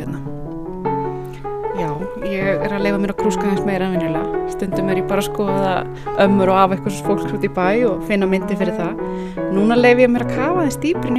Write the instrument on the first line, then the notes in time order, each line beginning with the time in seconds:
grand piano
Already playing: G#4
0.06 C#3
0.26 D3
0.46 E3
0.66 F#3
0.85 C#3 A4
1.05 F#4
1.44 G#4
1.64 A4
1.70 B4
1.77 A4
2.01 B4
2.22 C#5
2.41 D3 D5
2.60 A4
2.80 E3 B4
3.18 F#3 A4
3.37 G#4
3.56 D3 F#4
3.95 E3 E4
4.14 G#4
4.34 F#4
4.72 D3 E4
4.91 F#4
5.10 G#4
5.48 C#3 A4
5.67 F#4
6.06 G#4
6.26 B2 A4
6.66 C#3
6.86 D3
7.04 E3 G#4
7.24 C#3
7.63 D#3
7.82 E3
8.21 F#3
8.41 G#3
8.60 A3 A4
8.80 E3
8.98 F#3 B4
9.37 E3 C#5
9.57 D#3
9.77 C#3 A4
10.16 B2 B4
10.25 C#5
10.33 D#3 B4
10.40 C#5
10.49 B4
10.55 C#3 C#5
10.64 B4
10.94 B2 A4
11.02 B4
11.10 A4